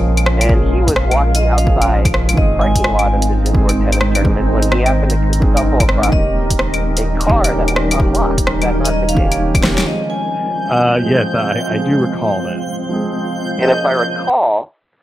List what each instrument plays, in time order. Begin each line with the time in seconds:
Already playing: sub bass A#1, upright piano F3 A#3 C#4 G#4, ambient pad G#3 C#4 F4 A#4 F5
0.17 closed hi-hat, claves
0.26 cross-stick
0.41 closed hi-hat, claves
0.46 upright piano F3 A#3, kick
0.51 upright piano C#4 G#4
0.87 kick, closed hi-hat
0.96 cross-stick
1.11 closed hi-hat, claves
1.35 vibraphone D#5, closed hi-hat
1.43 vibraphone D#5
1.58 vibraphone F5, closed hi-hat
1.64 upright piano F3 A#3 C#4, kick
1.69 upright piano G#4
1.82 closed hi-hat, claves
2.05 kick, closed hi-hat, claves
2.14 cross-stick
2.29 closed hi-hat, claves
2.34 upright piano D#3 G#3, vibraphone D#5, kick
2.38 sub bass G#1, ambient pad C4 D#4 C5 D#5, upright piano C4 G#4
2.61 vibraphone G#5
2.75 kick, closed hi-hat
2.84 cross-stick
2.99 closed hi-hat, claves
3.22 closed hi-hat
3.46 closed hi-hat
3.53 upright piano D#3 G#3 C4 G#4, kick
3.69 closed hi-hat, claves
3.92 closed hi-hat, claves
4.01 cross-stick
4.15 closed hi-hat, claves
4.22 upright piano D#3 G#3, ambient pad A#4, kick
4.27 upright piano C4 G#4
4.62 closed hi-hat
4.72 cross-stick
4.86 closed hi-hat, claves
5.10 closed hi-hat
5.33 closed hi-hat
5.40 upright piano D#3 G#3 C4, kick
5.44 upright piano G#4
5.57 closed hi-hat, claves
5.80 kick, closed hi-hat, claves
5.89 cross-stick
6.03 closed hi-hat, claves
6.09 sub bass D#1, upright piano D#3 A#3, ambient pad G3 C#4 D#4, vibraphone D#5, kick
6.14 upright piano C#4 G4
6.51 kick, closed hi-hat
6.59 cross-stick
6.74 closed hi-hat, claves
6.97 closed hi-hat
7.21 closed hi-hat
7.27 upright piano D#3 A#3 C#4 G4, kick
7.44 closed hi-hat, claves
7.68 closed hi-hat, claves
7.76 cross-stick
7.91 closed hi-hat, claves
7.96 upright piano D#3 A#3
8.00 upright piano C#4 G4, ambient pad C#5, kick
8.15 closed hi-hat
8.38 kick, closed hi-hat
8.47 cross-stick
8.62 closed hi-hat, claves
8.85 vibraphone D#5, closed hi-hat
8.94 vibraphone D#5
9.09 vibraphone F5, closed hi-hat
9.15 upright piano D#3 A#3 C#4 G4, kick
9.32 closed hi-hat, claves
9.55 kick, closed hi-hat, claves
9.61 upright piano D#3 A#3 C#4, cross-stick, snare
9.65 upright piano G4
9.78 snare, closed hi-hat, claves
9.82 upright piano F3 G#3, ambient pad G#3 C5
9.87 ambient pad C4 F4 F5, upright piano C4 G#4, vibraphone D#5, synth texture G6
10.10 vibraphone G#5
11.02 upright piano F3 G#3 C4
11.06 upright piano G#4
11.70 upright piano F3 G#3
11.76 upright piano C4 G#4
12.89 upright piano F3 G#3 C4
12.93 upright piano G#4
13.57 upright piano F3 A#3
13.63 ambient pad C#4 A#4, upright piano C#4 G#4, vibraphone D#5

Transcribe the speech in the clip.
and he was walking outside in the parking lot of this indoor tennis tournament when he happened to stumble across a car that was unlocked. Was that not the case? Uh, yes, I, I do recall that. And if I recall,